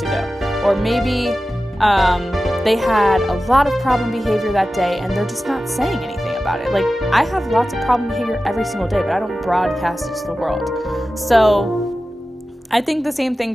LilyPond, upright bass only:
\new Staff \with { instrumentName = "Upright bass" } { \clef bass \time 4/4 \key bes \major \tempo 4 = 125 g,,8 r16 g,,8 r16 bes,,8 g,,8 r8 bes,,8 ges,,8 | f,,8 r16 f,16 f,8 r16 f,,16 r16 f,,16 f,16 f,,8 f,,16 ces,8 | bes,,8 r16 bes,16 r16 bes,,16 r16 c,16 r16 bes,,16 bes,8 r8 ces,8 | bes,,8 r16 bes,16 r16 bes,,16 r16 bes,,8 r16 bes,,8 c,8 aes,,8 |
g,,8 r16 g,16 r16 g,,16 r16 bes,,16 r16 g,,16 g,8 r8 des,8 | c,8 r16 c16 r16 c,16 r16 c,8 r16 c,8 d,8 ces,8 | bes,,8 r2. r8 | }